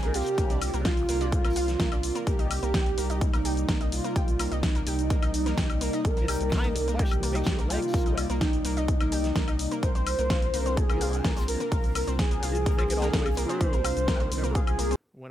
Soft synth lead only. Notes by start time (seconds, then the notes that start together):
Already playing: G#4
0.14 G4
0.85 F4
2.27 G4
3.21 D#4
3.92 F4
4.63 D#4
6.05 A#4
6.99 G4
7.70 F4
8.41 D#4
9.83 C5
10.77 G#4
11.48 A#4
12.19 G#4
13.61 C5
14.55 G#4